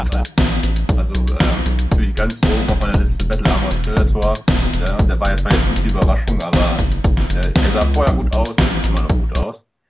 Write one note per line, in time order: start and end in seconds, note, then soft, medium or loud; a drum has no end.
0.12 0.23 B1 loud
0.12 closed hi-hat medium
0.25 closed hi-hat medium
0.38 0.59 A1 loud
0.38 kick loud
0.38 snare loud
0.38 closed hi-hat medium
0.63 0.84 A1 medium
0.63 closed hi-hat medium
0.76 closed hi-hat medium
0.89 1.00 B1 medium
0.89 kick loud
0.89 closed hi-hat medium
1.15 1.36 B1 medium
1.15 closed hi-hat medium
1.28 closed hi-hat medium
1.40 1.61 B1 loud
1.40 kick loud
1.40 snare loud
1.40 closed hi-hat medium
1.66 1.87 B1 loud
1.66 closed hi-hat medium
1.79 closed hi-hat medium
1.92 2.02 E1 medium
1.92 kick loud
1.92 closed hi-hat medium
2.17 2.28 E1 medium
2.17 closed hi-hat medium
2.30 closed hi-hat medium
2.43 2.53 E1 medium
2.43 kick loud
2.43 snare loud
2.43 closed hi-hat medium
2.68 2.90 E1 medium
2.68 kick medium
2.68 closed hi-hat medium
2.81 closed hi-hat medium
2.94 3.15 E1 loud
2.94 kick loud
2.94 closed hi-hat medium
3.20 3.41 E1 medium
3.20 closed hi-hat medium
3.33 closed hi-hat medium
3.45 3.56 E1 medium
3.45 kick loud
3.45 snare loud
3.45 closed hi-hat medium
3.71 3.92 E1 medium
3.71 closed hi-hat medium
3.84 closed hi-hat medium
3.97 4.18 F#1 loud
3.97 kick loud
3.97 closed hi-hat medium
4.22 4.33 F#1 loud
4.22 closed hi-hat medium
4.35 closed hi-hat soft
4.48 4.69 E1 loud
4.48 kick loud
4.48 snare loud
4.48 closed hi-hat medium
4.74 4.95 E1 medium
4.74 closed hi-hat medium
4.86 closed hi-hat soft
4.99 5.10 F#1 medium
4.99 kick loud
4.99 closed hi-hat medium
5.25 5.46 F#1 medium
5.25 closed hi-hat medium
5.38 closed hi-hat soft
5.51 5.72 F#1 loud
5.51 kick loud
5.51 snare loud
5.51 closed hi-hat medium
5.76 5.97 F#1 loud
5.76 closed hi-hat medium
5.89 closed hi-hat soft
6.02 6.12 F#1 medium
6.02 kick loud
6.02 closed hi-hat medium
6.28 6.38 F#1 loud
6.28 closed hi-hat medium
6.40 closed hi-hat soft
6.53 6.64 F#1 medium
6.53 kick loud
6.53 snare loud
6.53 closed hi-hat medium
6.79 7.00 F#1 medium
6.79 kick medium
6.79 closed hi-hat medium
6.92 closed hi-hat soft
7.04 7.26 F#1 loud
7.04 kick loud
7.04 closed hi-hat medium
7.17 snare soft
7.30 7.51 F#1 loud
7.30 closed hi-hat medium
7.43 closed hi-hat soft
7.56 7.66 C#2 loud
7.56 kick loud
7.56 snare loud
7.56 closed hi-hat medium
7.81 8.02 C#2 medium
7.81 closed hi-hat medium
7.94 closed hi-hat soft
8.07 8.28 B1 loud
8.07 kick loud
8.07 closed hi-hat medium
8.07 cabasa soft
8.33 8.43 B1 loud
8.33 closed hi-hat medium
8.33 cabasa medium
8.45 closed hi-hat soft
8.45 cabasa soft
8.58 8.79 A1 loud
8.58 kick loud
8.58 snare loud
8.58 closed hi-hat medium
8.58 cabasa soft
8.71 cabasa soft
8.84 9.05 A1 medium
8.84 closed hi-hat medium
8.84 cabasa medium
8.97 closed hi-hat soft
8.97 cabasa soft
9.10 9.20 B1 medium
9.10 kick loud
9.10 closed hi-hat medium
9.10 cabasa soft
9.35 9.43 B1 medium
9.35 closed hi-hat medium
9.35 cabasa medium